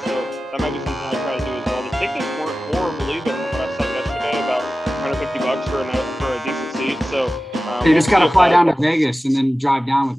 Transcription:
Already playing: horn section C#4 F4 G#4
0.03 baritone saxophone D#3, clean electric guitar C4 F4, alto saxophone C5, snare, closed hi-hat
0.07 reed electric piano C#4 F4 G#4 C5, clean electric guitar G#4 C5
0.32 closed hi-hat
0.59 baritone saxophone C#2 F2, reed electric piano C#3 C#4 F4 G#4 C5, kick, snare, closed hi-hat
0.86 baritone saxophone F2, kick, closed hi-hat
1.11 baritone saxophone D#2, clean electric guitar C4 F4 G#4 C5, reed electric piano C#4 F4 G#4 A#4, alto saxophone D#5, snare, closed hi-hat
1.39 baritone saxophone C#2 G2, kick, closed hi-hat
1.66 baritone saxophone G#2, reed electric piano C#4 F4 G#4 C#5, alto saxophone D#5, kick, snare, closed hi-hat
1.92 baritone saxophone C#3, alto saxophone F5, kick, closed hi-hat
2.07 snare
2.19 baritone saxophone D#3, clean electric guitar C4 F4 G#4 C5, reed electric piano C#4 F4 G#4 C5, alto saxophone C5, snare, closed hi-hat
2.46 baritone saxophone E2 G#2, closed hi-hat
2.72 baritone saxophone D#2, reed electric piano D#3 C#4 D#4 G4 A#4, horn section D#4 G4 A#4, kick, snare, closed hi-hat
3.00 baritone saxophone G2, kick, closed hi-hat
3.25 baritone saxophone F2, clean electric guitar A#3 D#4 G4 C#5, reed electric piano C#4 D#4 G4 C#5, alto saxophone C#5, snare, closed hi-hat
3.52 baritone saxophone D#2 F2, kick, closed hi-hat
3.79 baritone saxophone A#2, reed electric piano C#4 D#4 G4 A#4, alto saxophone C#5, kick, snare, closed hi-hat
4.06 alto saxophone F5, kick, closed hi-hat
4.19 baritone saxophone G2, snare
4.32 baritone saxophone G#2, clean electric guitar A#3 D#4 G4 C#5, reed electric piano C#4 D#4 G4 A#4, snare, closed hi-hat
4.59 baritone saxophone E2, alto saxophone D#5, closed hi-hat
4.86 baritone saxophone D#2, reed electric piano D#3 C#4 D#4 G4 A#4, kick, snare, closed hi-hat
5.13 baritone saxophone G2, kick, closed hi-hat
5.39 baritone saxophone F2, clean electric guitar A#3 D#4 G4 C#5, reed electric piano C#4 D#4 G4 A#4, snare, closed hi-hat
5.66 baritone saxophone D#2 F2, kick, closed hi-hat
5.94 baritone saxophone A#2, reed electric piano C#4 D#4 G4 A#4, kick, snare, closed hi-hat
6.20 baritone saxophone D#3, reed electric piano F5, kick, closed hi-hat
6.47 baritone saxophone D#3, clean electric guitar A#3 D#4 G4 C#5, reed electric piano C#4 D#4 G4 A#4 G5
6.73 baritone saxophone G2 A#2, reed electric piano A#5, snare
6.88 snare
7.01 baritone saxophone C#2 F2, kick, snare, crash
7.28 reed electric piano C5, kick, closed hi-hat
7.53 baritone saxophone G#2, clean electric guitar G#3 C#4 F4 C5, snare, closed hi-hat
7.81 baritone saxophone G2 C#3, reed electric piano D#3 F3 C4 A#4, kick, closed hi-hat
8.08 baritone saxophone C#3, reed electric piano G#4, kick, snare, closed hi-hat
8.24 reed electric piano A#4
8.34 baritone saxophone G#2, kick, closed hi-hat
8.48 reed electric piano G#4, snare

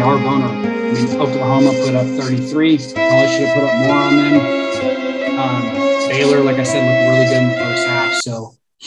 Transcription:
Already playing: tine electric piano G#3, violin G#4
0.01 oud G#3
0.09 oud G#3
0.16 oud G#3
0.24 oud G#3
0.32 oud G#3
0.40 oud G#3
0.47 oud G#3
0.64 oud A#3, tine electric piano A#3, violin A#4
1.02 oud A#3
1.10 oud C4, tine electric piano C4, violin C5
2.96 oud E4, tine electric piano E4, violin E5
3.42 tine electric piano E4, violin E5
3.82 tine electric piano G4
3.88 oud F4, tine electric piano F4, violin F5
4.29 violin E5
4.34 oud C#4, tine electric piano C#4, violin C#5
4.74 oud C#4
4.80 oud C4, tine electric piano C4, violin C5
5.21 violin E5
5.27 tine electric piano C#4, violin C#5
5.67 oud E4
5.73 tine electric piano C#4, oud C#4, violin C#5
6.19 tine electric piano C4, violin C5
6.65 tine electric piano E4, oud E4, violin E5
7.57 oud F4, tine electric piano F4, violin F5

